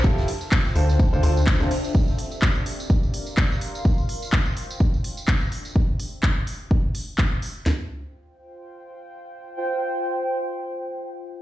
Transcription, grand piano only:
X:1
M:4/4
L:1/16
Q:"Swing 16ths" 1/4=126
K:F
V:1 name="Grand piano"
[F,EFGA]2 z4 [D,DFAc]2 z [D,DFAc] [D,DFAc] z2 [C,DFAc] z2 | z16 | z16 | z16 |
z16 | z16 |]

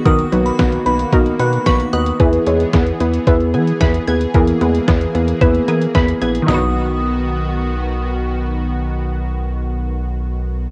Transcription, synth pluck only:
X:1
M:4/4
L:1/8
Q:1/4=112
K:B
V:1 name="Synth pluck"
[B,DFA] [B,DFB] [B,DFB] [B,DFB] [B,DFA] [B,DFB] [B,DFB] [B,DFB] | [B,EGB] [B,EGc] [B,EGB] [B,EGB] [B,EGB] [B,EGB] [B,EGB] [B,EGB] | [B,EGA] [B,EGB] [B,EGB] [B,EGB] [B,EGB] [B,EGA] [B,EGB] [B,EGB] | [DFB]8- |
[DFB]8 |]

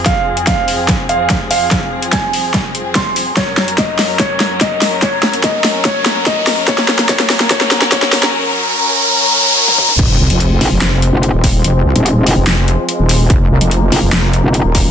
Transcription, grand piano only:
X:1
M:4/4
L:1/8
Q:1/4=145
K:Fphr
V:1 name="Grand piano"
f z f3 f z f- | f2 a4 c' z | d z e2 d z e2 | d z e2 d z e2 |
d z d z d z d z | z8 | z8 | z8 |
z8 |]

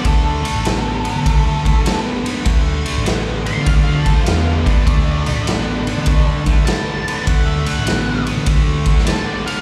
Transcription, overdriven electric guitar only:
X:1
M:4/4
L:1/8
Q:"Swing" 1/4=100
K:Clyd
V:1 name="Overdriven electric guitar" clef=bass
[D,A,] [D,A,] [D,B,] [D,B,] [D,A,] [D,A,] [D,B,] [D,B,] | [D,A,] [D,A,] [D,B,] [D,B,] [D,A,] [D,A,] [D,B,] [D,B,] | [D,A,] [D,A,] [D,B,] [D,B,] [D,A,] [D,A,] [D,B,] [D,B,] | [D,A,] [D,A,] [D,B,] [D,B,] [D,A,] [D,A,] [D,B,] [D,B,] |]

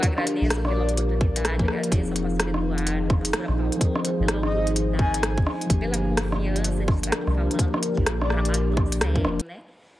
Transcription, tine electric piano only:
X:1
M:4/4
L:1/16
Q:"Swing 16ths" 1/4=127
K:Gphr
V:1 name="Tine electric piano"
z12 z [F,B,DB]3 | [F,CEA]16 | [F,CEA]16 | [F,B,DG]16 |
[F,B,DG]12- [F,B,DG] [F,B,DB]3 |]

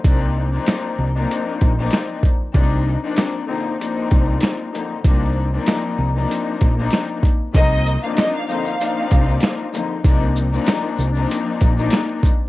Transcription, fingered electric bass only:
X:1
M:4/4
L:1/16
Q:"Swing 16ths" 1/4=96
K:Cm
V:1 name="Fingered electric bass" clef=bass
C,,4 z2 C,,2 z2 B,,,2 z4 | C,,3 z6 z C,,2 z4 | C,,4 z2 C,,2 z2 B,,,2 z4 | C,,3 z6 z C,,2 z4 |
C,,4 z2 C,,2 z2 B,,,2 z4 |]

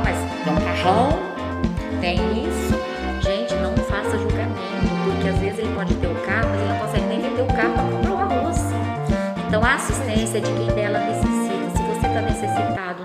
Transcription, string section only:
X:1
M:4/4
L:1/16
Q:1/4=113
K:Gm
V:1 name="String section"
[Aa]12- [Aa]2 z2 | [^F^f]12- [Ff]2 z2 | [Gg]12- [Gg]2 z2 | z2 [Dd] [Cc] [B,B]4 [B,B]6 z2 |
z16 | z2 [Dd] [Cc] [B,B]4 [B,B]6 z2 |]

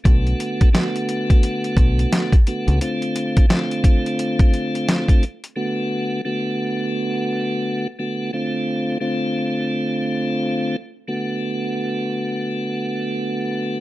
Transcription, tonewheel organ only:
X:1
M:4/4
L:1/8
Q:"Swing 16ths" 1/4=87
K:Dlyd
V:1 name="Tonewheel organ"
[D,A,B,F]2 [D,A,B,F]4- [D,A,B,F] [D,A,B,F] | [D,A,=C=F]2 [D,A,CF]4- [D,A,CF] z | [D,A,B,F]2 [D,A,B,F]4- [D,A,B,F] [D,A,B,F] | [D,A,=C=F]2 [D,A,CF]4- [D,A,CF] z |
[D,A,B,F]8 |]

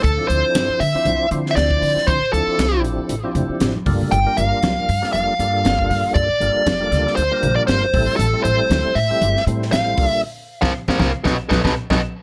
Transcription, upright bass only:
X:1
M:4/4
L:1/16
Q:"Swing 16ths" 1/4=118
K:Gdor
V:1 name="Upright bass" clef=bass
D,, z D,, z G,, z D, z C,, z D,2 D,,2 D, z | D, z D,, z C,,2 A,,, z A,,, z F,, z A,,, z G,,, z | G,,, z G,,, z C,, z G,, z F,,, z G,,2 G,,,2 G,, z | G,, z G,,, z F,,,2 D,, z D,, z B,,, z G,,, z A,,, z |
A,,, z A,,, z D,, z A,, z G,,, z A,,2 A,,,2 C,, z | z3 C,, z C,, C,, z =B,,, z B,,, B,,, z B,,, z2 |]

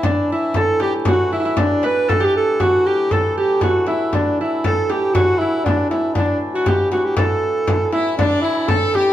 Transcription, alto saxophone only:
X:1
M:2/4
L:1/16
Q:1/4=118
K:Em
V:1 name="Alto saxophone"
D2 E2 A2 G2 | F2 E2 D2 B2 | A G A2 F2 G2 | A2 G2 F2 E2 |
D2 E2 A2 G2 | F2 E2 D2 E2 | D2 z F G2 F G | A6 E2 |
D2 E2 A2 G2 |]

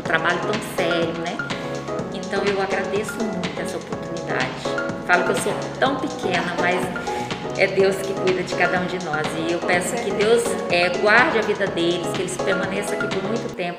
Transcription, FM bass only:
X:1
M:4/4
L:1/16
Q:"Swing 16ths" 1/4=124
K:C#m
V:1 name="FM bass" clef=bass
C,,3 C,,3 C,, z G,,, z2 C,, z C,,3 | F,,,3 F,,,3 F,,, z C,, z2 F,,, z F,,,3 | C,,3 C,,3 C,, z G,,, z2 C,, z C,,3 | B,,,3 B,,,3 B,,, z F,,, z2 B,,, z C,,3 |
C,,3 C,,3 C,, z G,,, z2 C,, z G,,,3 | F,,,3 F,,,3 F,,, z C,, z2 F,,, z F,,,3 | C,,3 C,,3 C,, z G,,, z2 C,, z C,,3 |]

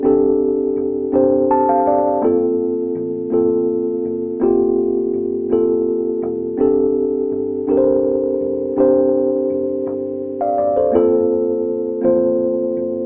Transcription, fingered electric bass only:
X:1
M:6/8
L:1/8
Q:3/8=55
K:F
V:1 name="Fingered electric bass" clef=bass
F,,,2 F,,, G,,,2 _G,,, | G,,,2 A,,, A,,,2 _G,,, | G,,,2 G,,, A,,,2 E,,, | F,,,2 G,,, G,,,2 E,,, |
F,,,2 F,,, G,,,2 _G,,, | G,,,2 A,,, A,,,2 _G,,, |]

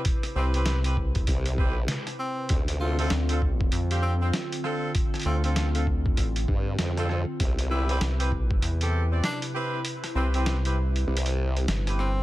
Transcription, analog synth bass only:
X:1
M:4/4
L:1/8
Q:"Swing 16ths" 1/4=98
K:C
V:1 name="Analog synth bass" clef=bass
z C,,3 z4 | z2 D,,2 F,,2 z2 | z D,,3 A,,, z3 | z2 C,,2 E,,2 z2 |
z C,,3 z2 G,,,2 |]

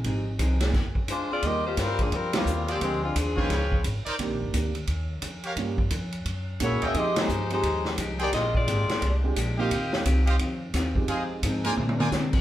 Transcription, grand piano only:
X:1
M:4/4
L:1/8
Q:"Swing" 1/4=174
K:Eb
V:1 name="Grand piano"
[A,CEG] z2 [B,,A,CDA] z4 | [G,B,CEF] z4 [G,B,CEF] z2 | [F,A,CDF] z2 [F,A,_C_DE] z4 | [E,B,CDG]2 [E,B,CDG] z4 z |
[G,B,_DFG] z4 z [A,B,D_F_G]2 | [A,CEFG] z2 [A,CEFG] z4 | z4 z [A,CDFG] z [B,CEFG] | z6 z [A,CEFG]- |
[A,CEFG]2 z [B,CDFA] z4 |]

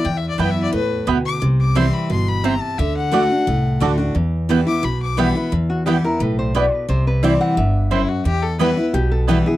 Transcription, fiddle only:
X:1
M:4/4
L:1/16
Q:1/4=176
K:Em
V:1 name="Fiddle"
(3g2 e2 d2 (3g2 e2 d2 B4 z2 d'2 | z2 d'2 c'2 b2 c'2 b2 ^a2 =a2 | e2 f12 z2 | z6 d'2 b2 d'2 b4 |
z16 | z12 E2 F2 | G2 A2 B3 z8 z |]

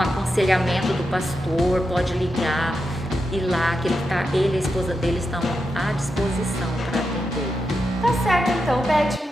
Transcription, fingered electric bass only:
X:1
M:4/4
L:1/8
Q:1/4=78
K:E
V:1 name="Fingered electric bass" clef=bass
E,,, E,,, E,,, E,,, E,,, E,,, E,,, E,,, | E,,, E,,, E,,, E,,, E,,, E,,, E,,, ^A,,, | B,,, B,,, B,,, B,,, B,,, B,,, B,,, B,,, |]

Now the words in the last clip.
aconselhamento do pastor, pode ligar e lá que ele tá, ele e a esposa dele estão à disposição para atender. Tá certo então, Beth,